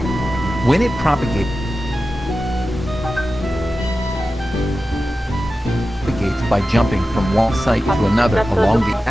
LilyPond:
<<
  \new Staff \with { instrumentName = "Violin section" } { \time 3/4 \key e \minor \tempo 4 = 161 r2. | r2. | r2. | r4 b''8 b''8 g''4 |
\key c \lydian r2. | r2. | r2. | r2. | }
  \new Staff \with { instrumentName = "Bandoneon" } { \time 3/4 \key e \minor b''2 b''4 | ais''2 gis''4 | fis''4 r8 dis''8 dis''4 | e''2 fis''8 g''8~ |
\key c \lydian g''8 g''4. b''8 a''8 | g''4 r8 f''8 bes''8 c'''8~ | c'''8 c'''4. d'''8 c'''8 | b''4 r8 a''8 a''8 b''8 | }
  \new Staff \with { instrumentName = "String section" } { \time 3/4 \key e \minor r2. | r2. | r2. | r2. |
\key c \lydian <b d' g'>8 r8 <b d' g'>8 r8 <b d' g'>8 r8 | <bes c' f'>8 r8 <bes c' f'>8 r8 <bes c' f'>8 r8 | <g c' e'>8 r8 <g c' e'>8 r8 <g c' e'>8 r8 | <a d' fis'>8 r8 <a d' fis'>8 r8 <a d' fis'>8 r8 | }
  \new Staff \with { instrumentName = "Grand piano" } { \clef bass \time 3/4 \key e \minor <b,, b, dis fis b fis'>4 <fis,, fis, dis fis b fis'>4 <b,, b, dis fis b fis'>4 | <ais,, ais, cis fis ais e'>4 <ais,, ais, cis fis ais e'>4 <ais,, ais, cis fis ais e'>4 | <b,, b, dis fis b fis'>4 <fis,, fis, dis fis b fis'>4 <b,, b, dis fis b fis'>4 | <e, e g b fis'>4 <b,, b, e g b fis'>4 <e, e fis g b>4 |
\key c \lydian <g,, g, d g b g'>8 r8 <d, d>8 r8 <g,, g,>8 r8 | <bes,, bes, c f bes f'>8 r8 <f,, f,>8 r8 <bes,, bes,>8 r8 | <c, c e g e'>8 r8 <g,, g,>8 r8 <c, c>8 r8 | <d, d fis a fis'>8 r8 <a,, a,>8 r8 <d, d>8 r8 | }
  \new Staff \with { instrumentName = "Double bass" } { \clef bass \time 3/4 \key e \minor b,,4 fis,,4 b,,4 | ais,,4 ais,,4 ais,,4 | b,,4 fis,,4 b,,4 | e,4 b,,4 e,4 |
\key c \lydian g,,8 r8 d,8 r8 g,,8 r8 | bes,,8 r8 f,,8 r8 bes,,8 r8 | c,8 r8 g,,8 r8 c,8 r8 | d,8 r8 a,,8 r8 d,8 r8 | }
>>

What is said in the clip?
When it propagates, propagates by jumping from one site to another along the